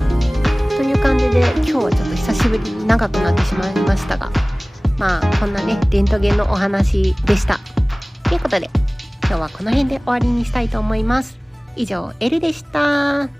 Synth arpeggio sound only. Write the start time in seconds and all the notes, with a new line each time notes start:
0.10 F4
0.46 D#4
0.70 G#4
1.07 D#4
1.32 G#4
1.43 F5
1.56 D#4
1.68 D#4
1.81 G#4
2.05 D#4
2.29 D#4
2.54 F4
2.90 D#4
3.14 G4
3.51 D#4
3.76 D#4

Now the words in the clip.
という感じで今日はちょっと久しぶりに長くなってしまいましたがまあこんなねレントゲンのお話でした。ということで今日はこの辺で終わりにしたいと思います。以上、エルでした。